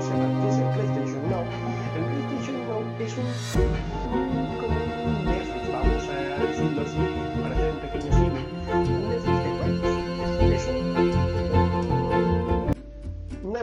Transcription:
Already playing: C3 D#4 G4 C5 D#5 G5 C6
0.13 C3
0.51 C4
0.89 C3
1.26 A#1 A#2 F3 G#4 D5, reverse cymbal
1.66 A#3 F#5
2.04 A#2
2.42 A#2
2.79 A#3
3.18 A#2
3.55 D#2 D#3 D#4 F#4 A#4 F5 A#5, taiko, impact
3.93 D#4 A#4 A5
4.12 D#2 F#4 A#4
4.31 D#2 D#3 F#4 A#4 E6
4.50 D#2 F#4 A#4
4.68 D#2 D#3 F#4 A#4
4.87 D#2 F#4 A#4
5.06 D#2 D#3 F#4 A#4
5.25 D#2 F#4 A#4, taiko
5.46 D#4
5.62 D#2 F#4 A#4
5.82 D#2 D#3 F#4 A#4, taiko
6.21 D#4
6.38 D#2 F#4 A#4
6.58 D#2 D#3 F#4 A#4
6.77 D#2 F#4 A#4
6.96 D#2 D#3 F#4 A#4
7.15 D#2 F#4 A#4
7.33 D#2 D#3 F#4 A#4
7.54 D#2 F#4 A#4, taiko
7.73 D#4
7.91 D#2 F#4 A#4
8.10 F1 F2 F4 A4 C5 F6, taiko
8.49 F3
8.68 F2 F4 A4
8.86 F1 F2 F4 A4 F#6
9.06 F2 F4 A4
9.24 F1 F2 F4 A4
9.44 F2 F4 A4
9.63 F1 F2 F4 A4
9.82 F2 F4 A4, taiko
10.02 F3
10.19 F2 F4 A4
10.39 F1 F2 F4 A4, taiko
10.77 F3
10.96 F2 F4 A4
11.13 F1 F2 F4 A4
11.33 F2 F4 A4
11.53 F1 F2 F4 A4
11.72 F2 F4 A4
11.90 F1 F2 F4 A4 A5
12.09 F2 F4 A4, taiko low-mid
12.29 F3, taiko low-mid
12.47 F2 F4 A4, taiko low
12.66 D2 D3 F4 A4 D5 F5 D6 G#6, taiko

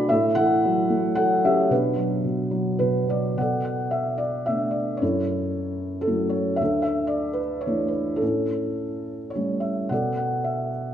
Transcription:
Already playing: B2 F#3 A3 D4 F#4 B4 D5 G5 A5 B5
0.09 A2 A4 E5
0.35 E3 A4 F#5
0.65 F#3
0.90 A3
1.15 F#3 A4 F#5
1.44 C#4 G4 E5
1.70 B2 D4 B4
1.96 F#3
2.24 B2
2.51 F#3
2.79 B2 B4
3.08 F#3 D5
3.37 B2 A4 D5 F#5
3.65 F#5
3.91 E5
4.18 D5
4.46 A3 B3 D4 E5
4.71 D5
4.97 C#5
5.01 F#2 E4 A4
6.01 A4
6.07 F#3 A3 E4
6.29 C#5
6.56 D2 E5
6.62 A4
6.82 E5
7.07 D5
7.33 B4
7.61 C#5
7.67 E3 A3 D4
7.88 B4
8.16 A4
8.21 A2 C#4 E4
9.30 C#5
9.35 G3 A3 C#4
9.60 E5
9.89 B2 A4 D5 F#5
10.17 F#5
10.44 E5

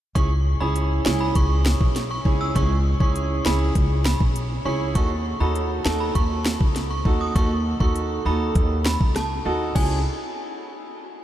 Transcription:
0.15 C#2 C#4 E4 G#4 C#6, kick, closed hi-hat
0.60 C#2 C#4 E4 G#4 B5
0.76 closed hi-hat
1.05 C#2 C#4 E4 G#4 G#5, snare
1.20 B5
1.35 C#2 C#6, kick, closed hi-hat
1.66 snare
1.81 B1, kick
1.96 snare, closed hi-hat
2.11 C#6
2.25 C#2 C#4 E4 G#4, kick
2.41 E6
2.55 C#2 C#4 E4 G#4 C#6, kick, closed hi-hat
3.00 C#2 C#4 E4 G#4 C#6, kick
3.16 closed hi-hat
3.45 C#2 C#4 E4 G#4 B5, snare
3.75 C#2, kick, closed hi-hat
4.05 B5, snare
4.21 B1, kick
4.36 closed hi-hat
4.65 C#2 C#4 E4 G#4 C#6
4.95 D#2 D#4 F#4 A4 C#6, kick, closed hi-hat
5.40 D#2 D#4 F#4 A4 B5
5.55 closed hi-hat
5.85 D#2 D#4 F#4 A4 A5, snare
6.00 B5
6.15 D#2 C#6, kick, closed hi-hat
6.46 snare
6.61 C#2, kick
6.76 snare, closed hi-hat
6.91 C#6
7.05 D#2 D#4 F#4 A4, kick
7.21 D#6
7.35 D#2 D#4 F#4 A4 C#6, kick, closed hi-hat
7.80 D#2 D#4 F#4 A4 C#6, kick
7.96 closed hi-hat
8.25 D#2 D#4 F#4 A4 B5
8.55 D#2, kick, closed hi-hat
8.86 B5, snare
9.01 C#2, kick
9.16 A5, cross-stick, snare, closed hi-hat
9.45 D#2 D#4 F#4 A4
9.75 C#2 C#4 E4 G#4 G#5, kick, crash

